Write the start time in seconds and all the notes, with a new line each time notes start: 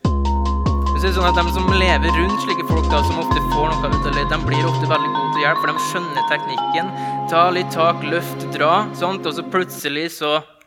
0.05 C#2 C#3 G#3 C4 F4 C6, closed hi-hat
0.25 A#5, closed hi-hat
0.45 C6, closed hi-hat
0.66 C#2 C#6, closed hi-hat
0.86 C6, closed hi-hat
1.07 closed hi-hat
1.14 closed hi-hat
1.20 closed hi-hat
1.27 A#5, closed hi-hat
1.34 closed hi-hat
1.41 closed hi-hat
1.48 closed hi-hat
1.58 closed hi-hat
1.68 C#2 C6, closed hi-hat
1.88 A#5, closed hi-hat
2.09 C6, closed hi-hat
2.29 C#6, closed hi-hat
2.49 C6, closed hi-hat
2.70 C#2, closed hi-hat
2.77 closed hi-hat
2.84 closed hi-hat
2.90 A#5, closed hi-hat
2.97 closed hi-hat
3.01 F2, closed hi-hat
3.11 closed hi-hat
3.22 closed hi-hat
3.31 F1 D#3 C6, closed hi-hat
3.52 A#5, closed hi-hat
3.72 C6, closed hi-hat
3.92 F1 C#6, closed hi-hat
4.13 C6, closed hi-hat
4.33 closed hi-hat
4.40 closed hi-hat
4.44 C3, closed hi-hat
4.54 A#5, closed hi-hat
4.60 closed hi-hat
4.67 closed hi-hat
4.74 closed hi-hat
4.85 closed hi-hat
4.95 C6
5.15 A#5
5.35 C6
5.56 C#6
5.76 C6
6.17 A#5
6.58 C#3 G#3 C4 F4 G#5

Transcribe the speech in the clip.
men så er det sånn at De som lever rundt slike folk, da, som ofte får noe ut av det, de blir ofte veldig gode til hjelp, for de skjønner teknikken. Ta litt tak, løft, dra, sånt, og så plutselig så,